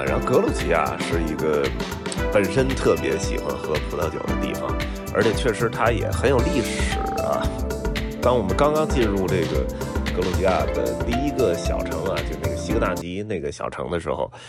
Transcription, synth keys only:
Already playing: G3 C4 E4 F4 B4 C5
0.06 G3 C4 E4 F4 A4
0.47 G3 C4 E4 F4 G4
0.56 A4
0.99 G3 C4 E4 F4 A4
2.16 G3 B3 D4 E4 B4
2.95 G3 B3 D4 E4 B4
3.10 G3 B3 D4 E4 B4
4.27 G3 B3 D4 E4 D5
4.67 G3 B3 D4 E4 D5
5.20 G3 B3 D4 E4 B4
5.86 E5
6.01 E5 G5
6.12 A5
6.27 G5 B5
6.37 G3 C4 D4 E4 A4
7.31 G3 C4 D4 E4 A4
8.48 G3 C4 D4 E4 G4
8.89 G3 C4 D4 E4 A#4
8.98 B4
9.79 G3 C4 D4 E4 C5
10.58 F3 C4 D4 E4 G#4
10.68 A4
11.52 F3 C4 D4 E4 A4
12.69 F3 C4 D4 E4 A4

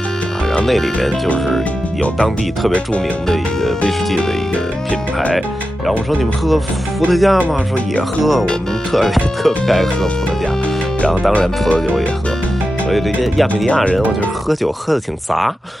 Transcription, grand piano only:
0.04 G4 G5 G6
0.40 D4 D5 D6
0.77 G4 G5 G6
1.11 C4 C5 C6
1.29 E3 E4 E5
1.66 G3 G4 G5
2.03 C4 C5 C6
2.20 E3 E4 E5
2.56 F4 F5 F6
2.92 C#4 C#5 F5
3.27 G#3 G#4 G#5
3.64 C#4 C#5 F5
4.00 G#3 G#4 G#5
4.19 G#3 F4 F5
4.54 C4 C5 D#5
4.90 G#3 G#4 G#5
5.07 C4 C5 D#5
5.44 G#3 G#4 G#5
5.79 C3 C5 C#5
6.15 G#3 G#4 G#5
6.51 C3 C5 C#5
6.86 G3 G4 G5
7.05 G3 G4 G5
7.40 C4 C5 E5
7.77 G3 G4 G5
7.95 C4 C5 E5
8.32 F3 F4 F5
8.66 A#3 A#4 C#5
9.02 F3 F4 F5
9.38 A#3 A#4 C#5
9.75 D#3 D#4 D#5
9.91 D#3 D#4 D#5
10.26 G3 G4 C5
10.63 D#3 D#4 D#5
10.81 G3 G4 C5
11.17 F3 F4 F5
11.52 B3 B4 D5
11.88 F3 F4 F5
12.24 B3 B4 D5
12.60 G3 G4 G5
12.79 G3 G4 G5
13.16 C4 C5 E5
13.50 G3 G4 G5
13.68 C4 C5 E5
14.04 G3 G4 G5
14.22 G#3 F4 G4

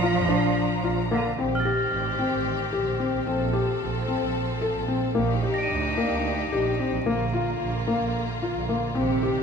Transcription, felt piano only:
0.02 F4
0.29 D4
0.84 F4
1.11 A#3
1.39 C4
1.65 G4
2.19 C4
2.73 G4
3.00 C4
3.27 C4
3.53 G4
4.08 C4
4.61 A4
4.88 C4
5.15 A#3
5.43 G4
5.98 A#3
6.53 G4
6.79 C4
7.06 A#3
7.34 F4
7.87 A#3
8.42 F4
8.69 A#3
8.95 C4
9.23 G4

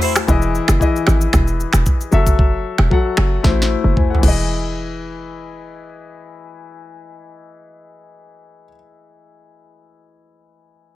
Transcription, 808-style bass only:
0.28 E1
0.69 F#1
1.07 G#1
1.34 E1
1.74 E1
2.13 F#1
2.79 E1
3.18 F#1
3.44 A1
3.84 F#1
4.23 E1

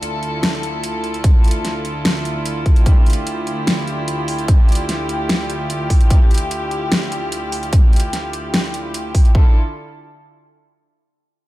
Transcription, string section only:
Already playing: D2 D3 E4 F4 A4
2.86 G4
9.35 D3 D4 E4 F4 A4

